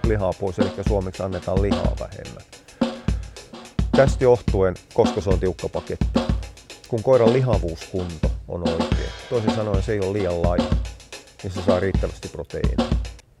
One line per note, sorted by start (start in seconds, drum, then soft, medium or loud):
0.04 kick medium
0.04 closed hi-hat medium
0.19 closed hi-hat soft
0.32 closed hi-hat medium
0.47 closed hi-hat soft
0.60 snare loud
0.74 closed hi-hat soft
0.86 kick medium
0.86 closed hi-hat medium
1.01 closed hi-hat soft
1.14 closed hi-hat medium
1.31 snare soft
1.42 closed hi-hat medium
1.57 kick medium
1.57 closed hi-hat soft
1.71 snare medium
1.84 kick medium
1.84 closed hi-hat soft
1.97 closed hi-hat medium
2.12 closed hi-hat soft
2.25 closed hi-hat medium
2.39 closed hi-hat soft
2.52 closed hi-hat medium
2.68 closed hi-hat soft
2.81 snare loud
2.95 closed hi-hat soft
3.08 kick medium
3.08 closed hi-hat medium
3.23 closed hi-hat soft
3.36 closed hi-hat medium
3.53 snare soft
3.65 closed hi-hat medium
3.79 kick medium
3.79 closed hi-hat soft
3.93 snare medium
4.07 kick medium
4.21 closed hi-hat medium
4.35 closed hi-hat soft
4.48 kick loud
4.48 closed hi-hat medium
4.76 closed hi-hat medium
4.90 closed hi-hat soft
5.04 snare loud
5.18 closed hi-hat soft
5.31 kick medium
5.31 closed hi-hat medium
5.45 closed hi-hat soft
5.59 closed hi-hat medium
5.73 snare soft
5.73 closed hi-hat soft
5.87 closed hi-hat medium
6.01 kick medium
6.01 closed hi-hat soft
6.15 snare loud
6.29 kick medium
6.29 closed hi-hat soft
6.42 closed hi-hat medium
6.57 closed hi-hat soft
6.70 closed hi-hat medium
6.85 closed hi-hat soft
6.97 closed hi-hat medium
7.13 snare soft
7.13 closed hi-hat soft
7.26 snare loud
7.53 kick medium
7.53 closed hi-hat medium
7.68 closed hi-hat soft
7.81 closed hi-hat medium
7.96 snare soft
7.96 closed hi-hat soft
8.09 closed hi-hat medium
8.23 kick medium
8.23 closed hi-hat soft
8.65 snare medium
8.79 snare medium
8.92 kick loud
8.92 crash loud
9.06 closed hi-hat soft
9.19 closed hi-hat medium
9.34 snare soft
9.34 closed hi-hat medium
9.47 snare loud
9.61 closed hi-hat soft
9.74 kick medium
9.74 open hi-hat medium
9.88 closed hi-hat medium
10.02 closed hi-hat loud
10.16 snare soft
10.16 closed hi-hat soft
10.30 closed hi-hat medium
10.44 kick medium
10.44 closed hi-hat soft
10.58 snare loud
10.72 kick loud
10.72 closed hi-hat soft
10.85 closed hi-hat medium
11.00 closed hi-hat medium
11.12 closed hi-hat medium
11.27 closed hi-hat soft
11.39 closed hi-hat medium
11.55 snare soft
11.55 closed hi-hat medium
11.68 snare loud
11.82 closed hi-hat soft
11.94 kick medium
11.94 open hi-hat medium
12.09 closed hi-hat medium
12.23 closed hi-hat loud
12.50 closed hi-hat medium
12.64 kick medium
12.64 closed hi-hat medium
12.78 snare medium
12.92 kick loud
12.92 closed hi-hat soft
13.04 closed hi-hat medium